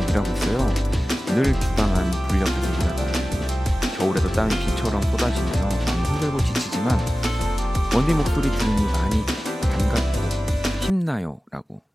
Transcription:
Already playing: upright bass G1, grand piano E3 B3 C4 D4 G4, tenor saxophone D4, analog synth pad D5 E5 B5
0.00 snare
0.06 grand piano E3 B3 C4 D4, kick, closed hi-hat
0.11 grand piano G4
0.17 closed hi-hat
0.25 snare, closed hi-hat
0.35 snare
0.42 snare, closed hi-hat
0.51 snare
0.57 upright bass G1, grand piano E3 B3 C4 D4, closed hi-hat, open hi-hat
0.62 grand piano G4
0.68 snare, closed hi-hat
0.76 snare, closed hi-hat
0.85 closed hi-hat
0.92 upright bass C2, kick, snare, closed hi-hat, open hi-hat
1.10 snare, closed hi-hat, open hi-hat
1.19 closed hi-hat
1.26 grand piano E3 B3 C4 D4 G4, tenor saxophone D4, snare, closed hi-hat, open hi-hat
1.36 closed hi-hat
1.42 upright bass F1, grand piano F3 A3 C4 E4, tenor saxophone C4, analog synth pad E5 G5 A5, kick, closed hi-hat
1.47 grand piano G4
1.53 snare, closed hi-hat
1.61 kick, closed hi-hat, ride bell
1.78 tenor saxophone E4, snare, closed hi-hat, open hi-hat
1.93 upright bass C2, grand piano F3 A3 C4 E4, closed hi-hat, open hi-hat, ride bell
1.98 grand piano G4
2.05 closed hi-hat
2.13 tenor saxophone G4, closed hi-hat
2.29 kick, closed hi-hat, ride bell
2.38 closed hi-hat
2.46 tenor saxophone F4, snare, closed hi-hat
2.55 snare
2.63 grand piano F3 A3 C4 E4 G4, closed hi-hat, open hi-hat, ride bell
2.72 snare
2.79 grand piano F3 A3 C4 E4, tenor saxophone E4, kick, closed hi-hat
2.83 grand piano G4
2.89 closed hi-hat
2.98 tenor saxophone D4, closed hi-hat, ride bell
3.07 snare
3.15 snare, closed hi-hat
3.25 snare
3.29 upright bass C2, grand piano F3 A3 C4 E4, kick, closed hi-hat, open hi-hat, ride bell
3.34 grand piano G4
3.41 snare
3.49 tenor saxophone C4, closed hi-hat
3.66 upright bass F1, kick, snare, closed hi-hat, ride bell
3.83 snare, closed hi-hat, open hi-hat
3.88 snare, open hi-hat
3.92 snare, open hi-hat
3.99 grand piano F3 A3 C4 E4 G4, snare, closed hi-hat, open hi-hat, ride bell
4.15 upright bass F1, grand piano F3 A3 C4 E4, kick, closed hi-hat
4.19 grand piano G4
4.26 snare, closed hi-hat
4.34 kick, closed hi-hat, ride bell
4.51 tenor saxophone F4, snare, closed hi-hat, open hi-hat
4.66 upright bass C2, grand piano F3 A3 C4 E4, closed hi-hat, open hi-hat, ride bell
4.70 grand piano G4
4.78 closed hi-hat
4.85 tenor saxophone E4, closed hi-hat
5.01 kick, closed hi-hat, ride bell
5.12 closed hi-hat
5.19 snare, closed hi-hat
5.28 snare
5.35 grand piano F3 A3 C4 E4 G4, closed hi-hat, open hi-hat, ride bell
5.46 snare
5.51 upright bass A#1, grand piano F3 A#3 C4 D4, tenor saxophone D4, analog synth pad D5 C6, kick, closed hi-hat
5.56 grand piano A4
5.62 closed hi-hat
5.71 snare, closed hi-hat, ride bell
5.79 snare
5.88 tenor saxophone G4, snare, closed hi-hat
5.97 snare
6.02 upright bass F1, grand piano F3 A#3 C4 D4, kick, closed hi-hat, open hi-hat, ride bell
6.07 grand piano A4
6.14 snare, closed hi-hat
6.22 closed hi-hat
6.39 upright bass A#1, kick, snare, closed hi-hat, ride bell
6.56 snare, closed hi-hat
6.65 closed hi-hat
6.72 grand piano F3 A#3 C4 D4 A4, snare, closed hi-hat, open hi-hat, ride bell
6.88 upright bass A#1, grand piano F3 A#3 C4 D4, kick, closed hi-hat
6.92 grand piano A4
6.98 snare, closed hi-hat
7.07 kick, closed hi-hat, ride bell
7.24 tenor saxophone A4, snare, closed hi-hat, open hi-hat
7.39 upright bass F1, grand piano F3 A#3 C4 D4, closed hi-hat, open hi-hat, ride bell
7.43 grand piano A4
7.49 closed hi-hat
7.58 tenor saxophone G4, closed hi-hat
7.74 kick, closed hi-hat, ride bell
7.84 closed hi-hat
7.92 snare, closed hi-hat
8.01 snare
8.08 grand piano F3 A#3 C4 D4 A4, closed hi-hat, open hi-hat, ride bell
8.18 snare
8.24 grand piano F3 A#3 C4 D4, tenor saxophone F4, kick, closed hi-hat
8.29 grand piano A4
8.35 closed hi-hat
8.43 closed hi-hat, ride bell
8.52 snare
8.60 tenor saxophone B4, snare, closed hi-hat
8.70 snare
8.75 upright bass C2, grand piano E3 B3 C4 D4, analog synth pad E5 B5, kick, closed hi-hat, open hi-hat, ride bell
8.80 grand piano G4
8.87 snare
8.94 closed hi-hat
9.11 upright bass C2, kick, snare, closed hi-hat, ride bell
9.28 snare, closed hi-hat, open hi-hat
9.33 snare, open hi-hat
9.37 snare, open hi-hat
9.44 grand piano E3 B3 C4 D4 G4, tenor saxophone D4, snare, closed hi-hat, open hi-hat, ride bell
9.60 upright bass C2, grand piano E3 C4 D4 B4, tenor saxophone C4, kick, closed hi-hat
9.65 grand piano G4
9.71 snare, closed hi-hat
9.80 kick, closed hi-hat, ride bell
9.96 tenor saxophone E4, snare, closed hi-hat, open hi-hat
10.12 upright bass G1, grand piano E3 B3 C4 D4, tenor saxophone D4, closed hi-hat, open hi-hat, ride bell
10.16 grand piano G4
10.22 closed hi-hat
10.31 closed hi-hat
10.48 kick, closed hi-hat, ride bell
10.56 closed hi-hat
10.65 snare, closed hi-hat
10.74 snare
10.81 grand piano E3 B3 C4 D4 G4, closed hi-hat, open hi-hat, ride bell

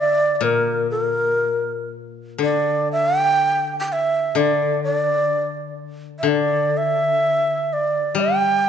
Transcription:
Already playing: koto D3, shakuhachi D5
0.35 shakuhachi D5
0.41 koto A#2, shakuhachi A#4
0.91 shakuhachi A#4
2.38 koto D3
2.43 shakuhachi D5
2.92 shakuhachi E5
3.19 shakuhachi G5
3.80 shakuhachi G5
3.88 shakuhachi G5
3.92 shakuhachi E5
4.35 koto D3, shakuhachi D5
4.84 shakuhachi D5
6.19 koto D3, shakuhachi E5
6.28 shakuhachi D5
6.77 shakuhachi E5
7.73 shakuhachi D5
8.15 koto G3
8.20 shakuhachi G5

